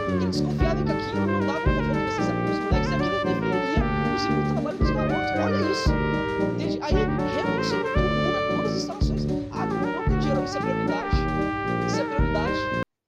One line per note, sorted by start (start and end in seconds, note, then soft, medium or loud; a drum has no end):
0.00 0.28 A4 medium
0.00 0.28 D5 medium
0.07 0.31 F#2 medium
0.07 snare soft
0.34 0.58 D2 medium
0.34 0.44 F#3 soft
0.34 0.44 D4 medium
0.34 snare soft
0.49 snare soft
0.59 0.89 D2 loud
0.59 0.71 G3 medium
0.59 0.70 D#4 medium
0.59 0.75 F#4 loud
0.59 kick medium
0.73 0.85 G4 medium
0.85 0.97 G3 medium
0.85 0.97 D#4 medium
0.85 1.14 A4 medium
0.85 snare soft
1.01 snare soft
1.13 1.42 G2 medium
1.13 1.24 G3 medium
1.13 1.23 D#4 medium
1.13 1.27 A#4 medium
1.13 snare soft
1.27 1.42 C5 medium
1.39 1.50 G3 medium
1.39 1.50 D#4 medium
1.39 1.67 A#4 medium
1.39 snare soft
1.54 snare soft
1.65 1.94 D2 medium
1.65 1.76 G3 medium
1.65 1.76 D#4 medium
1.65 1.82 C5 loud
1.65 kick medium
1.80 1.95 A#4 medium
1.92 2.03 G3 medium
1.92 2.03 D#4 medium
1.92 2.20 A4 medium
1.92 snare soft
2.06 snare soft
2.18 2.47 A#1 medium
2.18 2.29 G3 medium
2.18 2.30 D#4 medium
2.18 2.71 G4 medium
2.18 snare soft
2.45 2.55 G3 medium
2.45 2.56 D#4 medium
2.45 snare soft
2.59 snare soft
2.71 3.00 D2 loud
2.71 2.81 F#3 medium
2.71 2.82 D4 medium
2.71 2.88 A4 loud
2.71 kick medium
2.86 3.02 C5 medium
2.98 3.09 F#3 medium
2.98 3.09 D4 medium
2.98 3.23 D5 loud
2.98 snare soft
3.12 snare soft
3.23 3.53 A1 medium
3.23 3.34 F#3 medium
3.23 3.35 D4 medium
3.23 3.37 C5 medium
3.23 snare soft
3.41 3.54 A#4 medium
3.49 3.60 F#3 medium
3.49 3.62 D4 medium
3.49 3.82 A4 loud
3.49 snare soft
3.64 snare soft
3.75 4.04 D2 medium
3.75 3.86 A#3 medium
3.75 4.55 D4 medium
3.75 3.88 D4 medium
3.75 kick medium
3.81 4.57 G4 loud
4.03 4.13 A#3 medium
4.03 4.13 D4 medium
4.03 snare soft
4.28 4.57 D2 medium
4.28 4.39 A#3 medium
4.28 4.40 D4 medium
4.28 snare soft
4.43 snare soft
4.55 4.67 A#3 soft
4.55 4.66 D4 medium
4.55 snare soft
4.69 snare soft
4.80 5.09 D2 loud
4.80 4.93 G3 medium
4.80 4.93 D#4 medium
4.80 4.93 G4 medium
4.80 4.95 C5 medium
4.80 kick medium
4.93 5.09 C5 medium
4.93 5.12 D#5 medium
5.07 5.17 G3 medium
5.07 5.18 D#4 medium
5.07 5.35 D5 medium
5.07 5.38 F#5 medium
5.07 snare soft
5.22 snare soft
5.33 5.62 G2 medium
5.33 5.43 G3 medium
5.33 5.45 D#4 medium
5.33 5.39 C5 medium
5.33 snare soft
5.37 5.49 C5 medium
5.37 5.42 D5 medium
5.37 5.41 D#5 medium
5.37 5.45 F#5 medium
5.44 5.62 A#4 medium
5.44 5.52 D#5 medium
5.51 5.64 D5 medium
5.60 5.71 G3 medium
5.60 5.71 D#4 medium
5.60 5.86 A4 medium
5.60 5.87 C5 medium
5.60 snare soft
5.74 snare soft
5.85 6.15 D2 loud
5.85 5.97 G3 medium
5.85 5.96 D#4 medium
5.85 6.61 G4 medium
5.85 6.62 A#4 loud
5.85 kick loud
6.11 6.22 G3 medium
6.11 6.22 D#4 medium
6.11 snare soft
6.27 snare soft
6.38 6.67 A#1 medium
6.38 6.49 G3 medium
6.38 6.49 D#4 medium
6.38 snare soft
6.63 6.74 G3 medium
6.63 6.74 D#4 medium
6.90 7.19 D2 medium
6.90 7.01 F#3 medium
6.90 7.02 D4 medium
6.90 7.09 D4 medium
6.90 kick medium
6.94 7.10 F#4 loud
7.07 7.21 D#4 medium
7.07 7.20 G4 medium
7.17 7.27 F#3 medium
7.17 7.27 D4 medium
7.17 7.46 F#4 medium
7.17 7.45 A4 medium
7.17 snare soft
7.31 snare soft
7.42 7.72 A1 medium
7.42 7.53 F#3 medium
7.42 7.53 D4 medium
7.42 7.62 F#4 medium
7.42 7.60 A#4 medium
7.42 snare soft
7.58 7.74 A4 medium
7.58 7.72 C5 medium
7.68 7.79 F#3 medium
7.68 7.80 D4 medium
7.68 7.83 A#4 medium
7.68 snare soft
7.72 7.84 G4 medium
7.84 8.00 A4 medium
7.84 7.96 C5 loud
7.84 snare soft
7.95 8.25 D2 loud
7.95 8.06 F#3 medium
7.95 8.07 D4 medium
7.95 8.74 D5 loud
7.95 kick medium
8.00 8.77 A4 medium
8.22 8.33 F#3 medium
8.22 8.33 D4 medium
8.22 snare soft
8.37 snare soft
8.48 8.78 A1 medium
8.48 8.58 F#3 medium
8.48 8.60 D4 medium
8.48 snare soft
8.63 snare soft
8.75 8.85 F#3 medium
8.75 8.86 D4 medium
8.90 snare soft
9.01 9.30 D2 medium
9.01 kick medium
9.15 snare soft
9.27 9.38 F#3 medium
9.27 9.39 D4 medium
9.27 snare soft
9.54 9.83 A1 medium
9.54 9.73 A4 medium
9.54 snare soft
9.69 9.86 G4 medium
9.69 snare soft
9.79 9.90 F#3 medium
9.79 9.91 D4 medium
9.79 snare soft
9.84 10.01 A#4 medium
9.99 10.09 A4 medium
10.06 10.36 D2 medium
10.06 10.25 F#4 medium
10.06 kick medium
10.21 10.40 G4 medium
10.21 snare soft
10.31 10.42 F#3 medium
10.31 10.44 D4 medium
10.31 snare soft
10.38 10.54 F#4 medium
10.52 10.65 G4 medium
10.59 10.88 A1 medium
10.59 snare soft
10.63 10.88 A4 medium
10.85 10.96 F#3 medium
10.85 10.96 D4 medium
10.85 11.04 A#4 medium
10.85 snare soft
11.02 11.95 G4 medium
11.12 11.42 D#2 medium
11.12 kick medium
11.27 snare soft
11.37 11.48 G3 medium
11.37 11.50 D#4 medium
11.37 snare soft
11.65 11.94 A#1 medium
11.65 snare soft
11.80 snare soft
11.91 12.02 G3 medium
11.91 12.04 D#4 medium
11.91 12.01 A4 medium
11.91 snare soft
12.00 12.09 A#4 medium
12.08 12.21 A4 medium
12.18 12.47 D#2 loud
12.18 12.47 A#4 loud
12.18 kick medium
12.34 snare soft
12.45 12.56 G3 medium
12.45 12.57 D#4 medium
12.45 12.83 C5 loud
12.45 snare soft
12.71 12.83 A#1 medium
12.71 snare soft